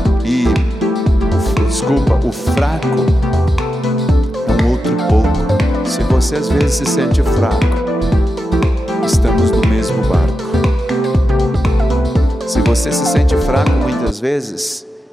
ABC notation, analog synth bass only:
X:1
M:4/4
L:1/16
Q:"Swing 16ths" 1/4=119
K:Am
V:1 name="Analog synth bass" clef=bass
F,,, z2 C,, z4 F,,,2 F,, A,,, z3 A,,, | A,,, z2 E,, z6 E,,2 z4 | D,, z2 A,,, z4 D,,2 D,,, G,, z3 G,,, | G,,, z2 D,, z4 G,,,2 G,, B,,, z3 F,,, |
F,,, z2 C,, z4 F,,,2 F,, A,,, z3 A,,, | A,,, z2 E,, z4 A,,,2 z A,,,3 C,, z | D,, z2 A,,, z4 D,,2 D,,, G,, z3 G,,, |]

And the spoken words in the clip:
e o, desculpa, o fraco é um outro pouco. Se você às vezes se sente fraco, estamos no mesmo barco. Se você se sente fraco muitas vezes,